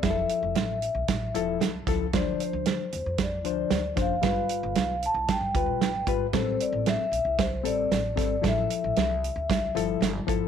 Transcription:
<<
  \new Staff \with { instrumentName = "Vibraphone" } { \time 4/4 \key f \lydian \tempo 4 = 114 e''2. r4 | d''8 c''4. d''4. f''8~ | f''4. a''8 g''4. r8 | c''8 d''8 e''4 c''8 d''4. |
e''2. r4 | }
  \new Staff \with { instrumentName = "Reed electric piano" } { \time 4/4 \key f \lydian <f e' aes' a'>4. r4 <f e' a'>8 r8 <f e' a'>8 | <f d' c''>4. r4 <f d' c''>8 r8 <f d' c''>8 | <g f' b'>4. r4 <g f' b'>8 r8 <g f' b'>8 | <g c' a'>4. r4 <g c' a'>8 r8 <g c' a'>8 |
<f e' a'>4. r4 <f e' a'>8 r8 <f e' a'>8 | }
  \new Staff \with { instrumentName = "Upright bass" } { \clef bass \time 4/4 \key f \lydian f,,8 r16 f,,16 a,,8. b,,16 a,,8 e,,8 c,8 des,8 | d,8 r16 d,8 r16 e,16 f,8. d,8 d,8 fis,,8 | g,,8 r16 g,,16 b,,8. c,16 r16 g,16 d,16 b,,8 g,,16 aes,,8 | a,,8 r16 a,,8 r16 b,,16 c,8. a,,8 a,,8 aes,,8 |
a,,8 r16 a,,16 c,8. d,16 c,8 g,,8 g,,8 aes,,8 | }
  \new DrumStaff \with { instrumentName = "Drums" } \drummode { \time 4/4 <hh bd sn>8 hh8 <hh sn>8 hh8 <hh bd sn>8 hh8 <hh sn>8 <hh bd sn>8 | <hh bd sn>8 hh8 <hh sn>8 hh8 <hh bd sn>8 hh8 <hh sn>8 <hh bd sn>8 | <hh bd sn>8 hh8 <hh sn>8 hh8 <hh bd sn>8 <hh bd>8 <hh sn>8 <hh bd>8 | <hh bd sn>8 hh8 <hh sn>8 hh8 <hh bd sn>8 hh8 <hh sn>8 <hh bd sn>8 |
<hh bd sn>8 hh8 <hh sn>8 hh8 <hh bd sn>8 hh8 <hh sn>8 <hh bd>8 | }
>>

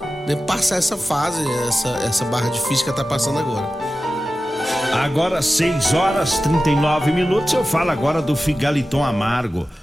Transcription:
<<
  \new Staff \with { instrumentName = "Grand piano" } { \time 4/4 \key g \minor \tempo 4 = 128 << { fis''2~ fis''16 g''16 a''16 bes''16 c'''16 bes''16 g''16 a''16 | g''8 a''8 bes''8 c'''8 d'''8. bes''16 a''8 g''8 | a''8 bes''8 a''8. g''16 a''4. r8 | e''8 fis''8 g''8 a''8 bes''8 g''8 fis''8. a''16 |
a''4 g''2 d''8. ees''16 | } \\ { fis'2~ fis'16 r4. r16 | g'8 a'8 bes'8 c''8 d''8. r16 a'8 g'8 | a'8 bes'8 a'8. r16 a'4. r8 | e'8 fis'8 g'8 a'8 bes'8 g'8 fis'8. r16 |
a'4 g'2~ g'8 r8 | } >> }
  \new Staff \with { instrumentName = "Grand piano" } { \time 4/4 \key g \minor d8 <a d'>8 <a d'>8 <a d'>8 a,8 <a d'>8 <a d'>8 <a d'>8 | g,8 <g bes d'>8 <g bes d'>8 <g bes d'>8 bes,8 <g bes d'>8 <g bes d'>8 <g bes d'>8 | c8 <a ees'>8 <a ees'>8 <a ees'>8 c8 <a ees'>8 <a ees'>8 <a ees'>8 | cis8 <g ais e'>8 <g ais e'>8 <g ais e'>8 d8 <g bes d'>8 d8 <a c' d'>8 |
g,8 <g bes d'>8 <g bes d'>8 <g bes d'>8 d,8 <g bes d'>8 <g bes d'>8 <g bes d'>8 | }
>>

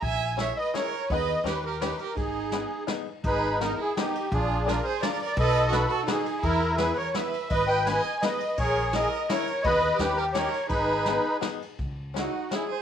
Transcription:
<<
  \new Staff \with { instrumentName = "Accordion" } { \time 3/4 \key gis \minor \tempo 4 = 169 << { gis''4 e''8 dis''8 cis''4 | dis''4 b'8 ais'8 b'8 ais'8 | gis'2 r4 | b'4 ais'8 gis'8 g'4 |
gis'4 ais'8 bis'8 \tuplet 3/2 { d''8 d''8 d''8 } | dis''4 b'8 a'8 gis'4 | ais'4 b'8 cis''8 e''4 | dis''8 g''8 gis''4 dis''4 |
cis''4 dis''4 cis''4 | dis''4 b'8 ais'8 cis''4 | b'2 r4 | \key cis \minor r4 fis'4 gis'8 bis'8 | } \\ { r2. | r2. | r2. | dis'4. r4. |
d'4. r4. | a'4. r4. | e'4. r4. | b'4. r4. |
gis'4. r4. | b'4 g'4. r8 | dis'2 r4 | r2. | } >> }
  \new Staff \with { instrumentName = "Violin" } { \time 3/4 \key gis \minor e''4 cis''8 b'8 ais'4 | b'4 g'8 g'8 g'8 g'8 | dis'2 r4 | gis'4 dis'8 e'8 dis'4 |
eis'4 eis'8 gis'8 \tuplet 3/2 { ais'8 ais'8 ais'8 } | b'4 fis'8 fis'8 dis'4 | e'4 gis'8 ais'8 b'4 | b'8 dis''8 dis''4 b'4 |
ais'4 ais'4 ais'4 | b'4 g'8 g'8 ais'4 | gis'2 r4 | \key cis \minor r4 dis'4 e'8 gis'8 | }
  \new Staff \with { instrumentName = "Five-string banjo" } { \time 3/4 \key gis \minor r4 <cis' e' gis' ais'>8 r8 <cis' e' gis' ais'>8 r8 | <b dis' gis' b'>4 <cis' dis' g' ais'>8 r8 <cis' dis' g' ais'>8 r8 | r4 <b dis' gis' b'>8 r8 <b dis' gis' b'>8 r8 | r4 <b dis' gis' ais'>8 r8 <b dis' gis' ais'>8 r8 |
r4 <d' eis' gis' ais'>8 r8 <d' eis' gis' ais'>8 r8 | r4 <dis' fis' a' b'>8 r8 <dis' fis' a' b'>8 r8 | r4 <b e' gis' b'>8 r8 <b e' gis' b'>8 r8 | r4 <b dis' gis' b'>8 r8 <b dis' gis' b'>8 r8 |
r4 <cis' e' gis' ais'>8 r8 <cis' e' gis' ais'>8 r8 | <b dis' gis' b'>4 <cis' dis' g' ais'>8 r8 <cis' dis' g' ais'>8 r8 | r4 <b dis' gis' b'>8 r8 <b dis' gis' b'>8 r8 | \key cis \minor r4 <cis' dis' e' gis'>8 r8 <cis' dis' e' gis'>8 r8 | }
  \new Staff \with { instrumentName = "Upright bass" } { \clef bass \time 3/4 \key gis \minor ais,,2 r4 | dis,4 dis,2 | gis,,2 r4 | gis,,2 r4 |
ais,,2 r4 | b,,2 r4 | e,2 r4 | gis,,2 r4 |
ais,,2 r4 | dis,4 dis,2 | gis,,2 r4 | \key cis \minor cis,2 r4 | }
  \new DrumStaff \with { instrumentName = "Drums" } \drummode { \time 3/4 <bd cymr>4 <cymr sn>4 <cymr sn>4 | <bd cymr>4 <cymr sn>4 <cymr sn>8 cymr8 | <bd cymr>4 <cymr sn>4 <cymr sn>4 | <bd cymr>4 <cymr sn>4 <cymr sn>8 cymr8 |
<bd cymr>4 <cymr sn>4 <cymr sn>8 cymr8 | <bd cymr>4 <cymr sn>4 <cymr sn>8 cymr8 | <bd cymr>4 <cymr sn>4 <cymr sn>8 cymr8 | <bd cymr>4 <cymr sn>4 <cymr sn>8 cymr8 |
<bd cymr>4 <cymr sn>4 <cymr sn>8 cymr8 | <bd cymr>4 <cymr sn>4 <cymr sn>8 cymr8 | <bd cymr>4 <cymr sn>4 <cymr sn>8 cymr8 | <hh bd>4 <hh sn>4 <hh sn>4 | }
>>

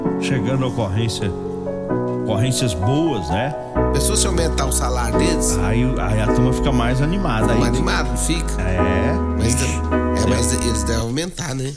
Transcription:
<<
  \new Staff \with { instrumentName = "Upright piano" } { \time 4/4 \key b \mixolydian \tempo 4 = 66 << { r4 fis'16 gis'16 a'16 cis''8 r16 e''16 dis''16 <fis'' b''>16 gis''16 <fis'' a''>16 dis''16~ | dis''16 r2. r8. | r1 | } \\ { <a cis' fis' a'>2 <b dis' fis' b'>4. r8 | <b dis' fis' a'>4. <b dis' fis' a'>4~ <b dis' fis' a'>16 <b dis' fis' a'>4~ <b dis' fis' a'>16 | <b dis' fis' gis'>4. <b dis' fis' gis'>4~ <b dis' fis' gis'>16 <b dis' fis' b'>4~ <b dis' fis' b'>16 | } >> }
  \new Staff \with { instrumentName = "Upright piano" } { \clef bass \time 4/4 \key b \mixolydian <fis,, fis,>2 <b,, b,>2 | b,4. r2 r8 | gis,4. r2 r8 | }
  \new Staff \with { instrumentName = "Sub bass" } { \clef bass \time 4/4 \key b \mixolydian r1 | b,,4. fis,,4. a,,8 dis,,8 | gis,,4. dis,2 cis,8 | }
>>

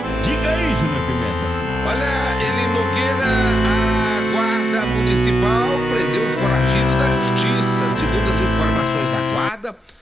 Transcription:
<<
  \new Staff \with { instrumentName = "Pipe organ" } { \time 4/4 \key a \dorian \tempo 4 = 76 <c' a'>1 | \key c \lydian <c' fis'>2 <b fis'>2 | <g e'>2 <c' e'>2 | }
  \new Staff \with { instrumentName = "Pipe organ" } { \clef bass \time 4/4 \key a \dorian <a,, a,>4 e,4 c,4 fis,4 | \key c \lydian <a,, a,>4 a4 <b,, b,>4 dis4 | <c, c>4 b,4 <a,, a,>4 c4 | }
>>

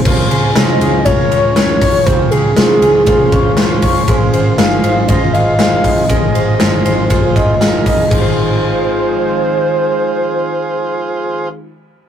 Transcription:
<<
  \new Staff \with { instrumentName = "Soft synth lead" } { \time 4/4 \key aes \major \tempo 4 = 119 r4 ees''4 des''4 des''4 | c''8 aes'2. r8 | r4 f''4 ees''8 f''8 f''4 | ees''2. r4 |
c''1~ | c''1 | }
  \new Staff \with { instrumentName = "Transistor combo organ" } { \time 4/4 \key aes \major <des' f' c''>4 <des' f' c''>4 <des' f' bes'>4 <des' f' des''>4 | <des' f' g'>4 <des' f' c''>4 <des' f' c''>4 <des' f' c''>4 | <f' aes' c''>4 <f' aes' ees''>4 <f' aes' c''>4 <f' aes' c''>4 | <f' aes' ees''>4 <f' aes' c''>4 <f' aes' c''>4 <f' aes' bes'>4 |
<f' aes' c''>1~ | <f' aes' c''>1 | }
  \new Staff \with { instrumentName = "Clean electric guitar" } { \time 4/4 \key aes \major des8 aes'8 f'8 aes'8 f'8 des''8 f'8 des''8 | des8 aes'8 f'8 aes'8 f'8 des''8 f'8 des''8 | aes8 c''8 f'8 c''8 f'8 ees''8 f'8 ees''8 | aes8 c''8 f'8 c''8 f'8 ees''8 f'8 ees''8 |
<aes ees' f' c''>1~ | <aes ees' f' c''>1 | }
  \new Staff \with { instrumentName = "Analog synth pad" } { \clef bass \time 4/4 \key aes \major << { <f aes des' f'>1~ | <f aes des' f'>1~ | <f aes des' f'>1~ | <f aes des' f'>1 |
<ees f aes c' f'>1~ | <ees f aes c' f'>1 | } \\ { des1~ | des1 | ees1~ | ees1 |
r1 | r1 | } >> }
  \new Staff \with { instrumentName = "Picked electric bass" } { \clef bass \time 4/4 \key aes \major des,8 des,8 c,8 des,8 c,8 des,4 r8 | des,8 des,8 c,8 des,8 c,8 des,4 r8 | aes,,8 aes,,8 g,,8 aes,,8 g,,8 aes,,4 r8 | aes,,8 aes,,8 g,,8 aes,,8 g,,8 aes,,4 r8 |
aes,,1~ | aes,,1 | }
  \new DrumStaff \with { instrumentName = "Drums" } \drummode { \time 4/4 <cymc bd>8 cymr8 <cymr sn>8 cymr8 <bd cymr>8 cymr8 <cymr sn>8 <hho bd cymr>8 | <hhp bd cymr>8 cymr8 <cymr sn>8 cymr8 <bd cymr>8 <bd cymr>8 <cymr sn>8 <hho bd cymr>8 | <hhp bd cymr>8 cymr8 <cymr sn>8 cymr8 <bd cymr>8 cymr8 <cymr sn>8 <hho bd cymr>8 | <hhp bd cymr>8 cymr8 <cymr sn>8 cymr8 <bd cymr>8 <bd cymr>8 <cymr sn>8 <hho bd cymr>8 |
<cymc bd>4 r4 r4 r4 | r4 r4 r4 r4 | }
>>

